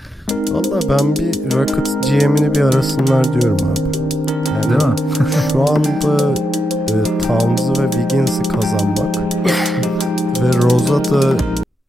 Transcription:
0.28 tine electric piano G#3 C4 D#4 A#4, kalimba D#4, closed hi-hat
0.47 closed hi-hat
0.64 kalimba C5, closed hi-hat
0.81 kalimba A#4, closed hi-hat
0.99 kalimba D#4, closed hi-hat
1.16 kalimba G#4, closed hi-hat
1.33 closed hi-hat
1.50 tine electric piano G#3 C4 D#4 A#4, closed hi-hat
1.67 tine electric piano G#3 C4 D#4 A#4, kalimba D#4, closed hi-hat
1.85 closed hi-hat
2.03 kalimba C5, closed hi-hat
2.20 kalimba A#4, closed hi-hat
2.37 kalimba D#4, closed hi-hat
2.55 kalimba G#4, closed hi-hat
2.71 tine electric piano D#3 C4 D4 A#4, closed hi-hat
2.89 closed hi-hat
2.99 high bongo
3.05 tine electric piano D#3 C4 D4 A#4, kalimba D4, closed hi-hat
3.24 closed hi-hat
3.41 kalimba C5, closed hi-hat
3.59 kalimba A#4, closed hi-hat
3.76 kalimba D4, closed hi-hat
3.94 kalimba G4, closed hi-hat
4.11 closed hi-hat
4.27 tine electric piano D#3 C4 D4 A#4, closed hi-hat
4.44 tine electric piano D#3 C4 D4 A#4, kalimba D4, closed hi-hat
4.63 closed hi-hat
4.80 kalimba C5, closed hi-hat
4.97 kalimba A#4, closed hi-hat
5.15 kalimba D4, closed hi-hat
5.31 tine electric piano D#3 C4 D4 D5, kalimba A#4, closed hi-hat
5.50 closed hi-hat
5.67 kalimba G4, closed hi-hat
5.76 high bongo
5.83 tine electric piano F3 G#3 D#4 G5, kalimba D#4, closed hi-hat
6.02 closed hi-hat
6.19 kalimba C5, closed hi-hat
6.36 kalimba G#4, closed hi-hat
6.54 kalimba D#4, closed hi-hat
6.71 kalimba C5, closed hi-hat
6.88 closed hi-hat
7.05 tine electric piano F3 G#3 D#4 G4, closed hi-hat
7.21 tine electric piano F3 G#3 D#4 G5, kalimba D#4, closed hi-hat
7.40 closed hi-hat
7.57 kalimba C5, closed hi-hat
7.75 kalimba G#4, closed hi-hat
7.92 kalimba D#4, closed hi-hat
8.10 kalimba C5, closed hi-hat
8.26 tine electric piano F3 G#3 D#4 G4, closed hi-hat
8.44 closed hi-hat
8.54 high bongo
8.60 tine electric piano F3 G#3 D#4 G5, kalimba D#4, closed hi-hat
8.79 closed hi-hat
8.96 kalimba C5, closed hi-hat
9.14 kalimba G#4, closed hi-hat
9.31 kalimba D#4, closed hi-hat
9.48 kalimba C5, closed hi-hat
9.66 closed hi-hat
9.82 tine electric piano F3 G#3 D#4 G4, closed hi-hat
9.99 tine electric piano F3 G#3 D#4 G5, kalimba D#4, closed hi-hat
10.18 closed hi-hat
10.35 kalimba C5, closed hi-hat
10.52 kalimba G#4, closed hi-hat
10.61 closed hi-hat
10.70 kalimba D#4, closed hi-hat
10.79 closed hi-hat
10.86 tine electric piano F3 G#3 D#4 A#4, kalimba G#4, closed hi-hat
11.04 closed hi-hat
11.14 high bongo
11.22 kalimba G4, closed hi-hat
11.31 high bongo
11.38 detuned saw bass A#1, tine electric piano G#3 C4 D#4 A#4, kalimba D#4, kick, closed hi-hat
11.57 closed hi-hat

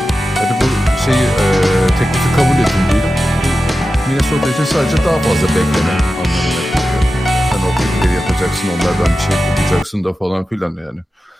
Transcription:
Already playing: clean electric guitar D4, upright piano G5, tonewheel organ B5
0.08 fingered electric bass G1, clean electric guitar G3 B3 D4 F#4, tonewheel organ G3 F#5, kick, open hi-hat
0.35 clean electric guitar B3 D4 F#4, upright piano F#5, open hi-hat
0.60 fingered electric bass G1, clean electric guitar G3 B3 D4 F#4, snare, open hi-hat
0.86 clean electric guitar B3 D4 F#4, upright piano E5, kick, open hi-hat
1.00 fingered electric bass G1
1.10 clean electric guitar G3 B3, upright piano D5, open hi-hat
1.15 clean electric guitar D4 F#4
1.37 fingered electric bass G1, clean electric guitar D4 F#4, open hi-hat
1.41 clean electric guitar B3
1.51 snare
1.63 clean electric guitar G3 B3 D4, snare, open hi-hat
1.67 clean electric guitar F#4
1.75 fingered electric bass B1
1.87 fingered electric bass E1, clean electric guitar E3 G3 B3 D4 E4 G4, tonewheel organ E5 D6, kick, open hi-hat
1.91 clean electric guitar E2 B2
2.12 clean electric guitar E2 B2 E3 G3 B3 D4 E4 G4, open hi-hat
2.38 clean electric guitar G3 D4 E4, upright piano F#5, open hi-hat
2.42 clean electric guitar E3
2.64 fingered electric bass E1, clean electric guitar E3 G3 B3 D4 E4 G4, upright piano E5, snare, open hi-hat
2.89 clean electric guitar E3 G3 D4 E4, upright piano D5, kick, open hi-hat
3.04 fingered electric bass E1
3.14 clean electric guitar E2 B2 E3 G3 D4 E4, open hi-hat
3.41 fingered electric bass E1, clean electric guitar E3 G3 B3 D4 E4 G4, open hi-hat
3.67 clean electric guitar E3 G3 B3 D4 E4 G4, snare, open hi-hat
3.81 fingered electric bass A1
3.92 clean electric guitar B3 D4 G4, kick, open hi-hat
4.19 fingered electric bass D2, clean electric guitar D3 A3 C#4 F#4, tonewheel organ F#4 C#5 C#6, kick, open hi-hat
4.43 clean electric guitar C#4 F#4, upright piano C#5, open hi-hat
4.47 clean electric guitar A3
4.69 fingered electric bass D2, clean electric guitar D3 A3 C#4, upright piano D5, snare, open hi-hat
4.74 clean electric guitar F#4
4.95 clean electric guitar A3 C#4 F#4, upright piano C#5, kick, open hi-hat
5.10 fingered electric bass D2
5.22 clean electric guitar D3 A3 C#4 F#4, open hi-hat
5.46 fingered electric bass D2, clean electric guitar A3 C#4 F#4, open hi-hat
5.73 clean electric guitar D3 A3 C#4 F#4, snare, open hi-hat
5.85 fingered electric bass F#2
5.98 clean electric guitar A3 C#4 F#4, kick, open hi-hat
6.22 fingered electric bass B1, clean electric guitar B2 F#3 A3 D4 F#4, tonewheel organ A4 B5, kick, crash
6.50 clean electric guitar A3 D4 F#4, open hi-hat
6.73 fingered electric bass B1, clean electric guitar F#3, upright piano F#5, open hi-hat
6.77 clean electric guitar A3 D4 F#4, snare
7.00 clean electric guitar A3 D4 F#4, kick, open hi-hat
7.14 fingered electric bass B1
7.25 clean electric guitar B2 F#3 A3 D4 F#4, upright piano F#5, open hi-hat
7.51 fingered electric bass B1, clean electric guitar A3 D4 F#4, upright piano A5, open hi-hat
7.77 clean electric guitar B2 F#3, upright piano A5, snare, open hi-hat
7.81 clean electric guitar A3 D4 F#4
7.91 fingered electric bass A1
8.02 clean electric guitar D4 F#4, upright piano A5, kick, open hi-hat
8.06 clean electric guitar A3
8.26 fingered electric bass G1, clean electric guitar G3, upright piano F#5, tonewheel organ F#5 B5, kick, open hi-hat
8.31 clean electric guitar B3 D4 F#4
8.55 clean electric guitar B3 D4 F#4, open hi-hat
8.79 fingered electric bass G1, clean electric guitar G3 B3 D4 F#4, upright piano F#5, snare, open hi-hat
9.05 clean electric guitar D4 F#4, upright piano E5, kick, open hi-hat
9.10 clean electric guitar B3
9.19 fingered electric bass G1
9.31 clean electric guitar G3 B3 D4 F#4, upright piano D5, open hi-hat
9.56 fingered electric bass G1, clean electric guitar B3 D4 F#4, open hi-hat

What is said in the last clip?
Hadi bu şeyi e, teklifi kabul edin diyelim. Bu Minnesota için sadece daha fazla bekleme anlamına geliyor. Sen o pikleri yapacaksın, onlardan bir şey bulacaksın da falan filan yani.